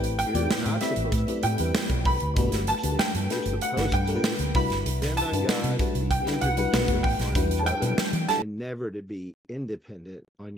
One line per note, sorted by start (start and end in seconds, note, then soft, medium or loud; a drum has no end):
0.00 0.23 A1 medium
0.00 0.29 A3 medium
0.00 0.29 C4 medium
0.00 0.29 E4 medium
0.00 0.29 G4 medium
0.00 0.29 B4 medium
0.00 0.15 G5 loud
0.00 closed hi-hat medium
0.19 0.77 G5 loud
0.19 closed hi-hat medium
0.34 0.46 E2 medium
0.34 0.75 A3 medium
0.34 0.75 C4 medium
0.34 0.76 E4 medium
0.34 0.76 G4 medium
0.34 0.76 D5 medium
0.34 closed hi-hat medium
0.50 muted fingered electric bass stroke soft
0.50 snare loud
0.66 0.77 A2 loud
0.66 closed hi-hat medium
0.81 1.22 A3 medium
0.81 1.22 C4 medium
0.81 1.22 E4 medium
0.81 1.23 G4 medium
0.81 1.23 B4 medium
0.81 1.45 E5 loud
0.81 snare soft
0.81 closed hi-hat medium
0.96 1.08 A1 medium
0.96 closed hi-hat soft
1.12 1.24 A2 loud
1.12 kick medium
1.12 closed hi-hat medium
1.28 1.55 A3 medium
1.28 1.55 C4 medium
1.28 1.55 E4 medium
1.28 1.56 G4 medium
1.28 1.56 B4 medium
1.28 closed hi-hat soft
1.43 1.55 A2 medium
1.43 2.08 G5 loud
1.43 closed hi-hat medium
1.58 1.71 E2 medium
1.58 2.27 A3 medium
1.58 2.27 C4 medium
1.58 2.28 E4 medium
1.58 2.28 G4 medium
1.58 2.28 B4 medium
1.58 closed hi-hat medium
1.75 snare loud
1.89 2.05 B1 medium
1.89 kick medium
1.89 closed hi-hat medium
2.05 2.17 C2 medium
2.05 2.70 B5 loud
2.05 kick medium
2.05 open hi-hat medium
2.20 2.33 D2 medium
2.20 closed hi-hat medium
2.36 2.72 G1 loud
2.36 2.78 A3 medium
2.36 2.78 D4 medium
2.36 2.78 F#4 medium
2.36 2.78 G4 medium
2.36 2.79 B4 medium
2.36 kick loud
2.36 closed hi-hat medium
2.52 snare soft
2.52 closed hi-hat medium
2.67 3.00 A5 loud
2.67 closed hi-hat medium
2.83 2.95 D2 medium
2.83 3.24 A3 medium
2.83 3.24 D4 medium
2.83 3.25 F#4 medium
2.83 3.25 G4 medium
2.83 3.25 B4 medium
2.83 closed hi-hat medium
2.99 3.57 G5 loud
2.99 muted fingered electric bass stroke medium
2.99 snare loud
3.15 3.26 G2 medium
3.15 closed hi-hat medium
3.30 3.71 A3 medium
3.30 3.71 D4 medium
3.30 3.72 G4 medium
3.30 3.71 A4 medium
3.30 3.72 B4 medium
3.30 snare soft
3.30 closed hi-hat medium
3.46 3.57 G1 medium
3.46 closed hi-hat soft
3.61 3.94 F#5 loud
3.61 closed hi-hat medium
3.76 3.88 G1 loud
3.76 4.04 A3 medium
3.76 4.04 D4 medium
3.76 4.04 F#4 medium
3.76 4.04 G4 medium
3.76 4.05 B4 medium
3.76 snare soft
3.76 closed hi-hat soft
3.92 4.16 G2 medium
3.92 4.51 G5 loud
3.92 kick medium
3.92 closed hi-hat medium
4.07 4.55 A3 medium
4.07 4.54 D4 medium
4.07 4.55 G4 medium
4.07 4.55 A4 medium
4.07 4.15 A#4 medium
4.07 closed hi-hat soft
4.16 4.55 B4 medium
4.24 snare loud
4.39 4.51 D2 medium
4.39 closed hi-hat medium
4.55 4.67 C2 medium
4.55 5.23 G3 medium
4.55 5.23 D4 medium
4.55 5.24 E4 medium
4.55 5.24 F#4 medium
4.55 5.24 B4 medium
4.55 5.19 B5 loud
4.55 kick loud
4.55 open hi-hat medium
4.70 4.82 G1 medium
4.70 snare soft
4.70 closed hi-hat medium
4.86 5.21 C2 medium
4.86 closed hi-hat medium
5.02 snare soft
5.02 closed hi-hat medium
5.17 6.13 A5 loud
5.17 closed hi-hat medium
5.32 5.44 G2 medium
5.32 5.74 G3 medium
5.32 5.74 D4 medium
5.32 5.74 E4 medium
5.32 5.74 F#4 medium
5.32 5.74 B4 medium
5.32 closed hi-hat medium
5.48 muted fingered electric bass stroke soft
5.48 snare loud
5.64 5.75 C3 medium
5.64 closed hi-hat medium
5.79 6.20 G3 medium
5.79 6.20 D4 medium
5.79 6.20 E4 medium
5.79 6.21 F#4 medium
5.79 6.21 B4 medium
5.79 kick loud
5.79 closed hi-hat medium
5.95 6.18 C2 medium
5.95 closed hi-hat medium
6.11 6.43 G5 loud
6.11 kick medium
6.11 closed hi-hat medium
6.26 6.53 G3 medium
6.26 6.54 D4 medium
6.26 6.54 E4 medium
6.26 6.54 F#4 medium
6.26 6.54 B4 medium
6.26 snare soft
6.26 closed hi-hat soft
6.41 6.65 C2 medium
6.41 7.06 F#5 loud
6.41 closed hi-hat medium
6.57 6.73 G3 medium
6.57 6.73 D4 medium
6.57 6.73 E4 medium
6.57 6.72 F#4 medium
6.57 6.72 B4 medium
6.57 closed hi-hat soft
6.72 6.85 B1 loud
6.72 7.27 A3 medium
6.72 7.27 B3 medium
6.72 7.28 D#4 medium
6.72 7.28 F#4 medium
6.72 7.28 B4 medium
6.72 snare loud
6.88 7.00 F#1 loud
6.88 kick medium
6.88 closed hi-hat medium
7.03 7.16 A1 medium
7.03 7.61 G5 loud
7.03 kick loud
7.03 open hi-hat medium
7.19 7.35 B1 medium
7.19 snare soft
7.19 closed hi-hat medium
7.35 7.70 E2 medium
7.35 7.76 G3 medium
7.35 7.76 D4 medium
7.35 7.76 E4 medium
7.35 7.76 F#4 medium
7.35 7.77 B4 medium
7.35 kick loud
7.35 closed hi-hat medium
7.51 closed hi-hat medium
7.59 7.66 A5 medium
7.66 8.30 G5 loud
7.66 closed hi-hat medium
7.81 7.94 B2 medium
7.81 8.23 F#3 medium
7.81 8.23 G3 medium
7.81 8.23 D4 medium
7.81 8.23 E4 medium
7.81 8.23 B4 medium
7.81 closed hi-hat medium
7.98 muted fingered electric bass stroke soft
7.98 snare loud
8.13 8.25 E3 loud
8.13 closed hi-hat medium
8.28 8.42 G3 medium
8.28 8.42 D4 medium
8.28 8.42 E4 medium
8.28 8.42 F#4 medium
8.28 8.42 A4 medium
8.28 8.42 A5 loud
8.28 snare soft
8.28 closed hi-hat medium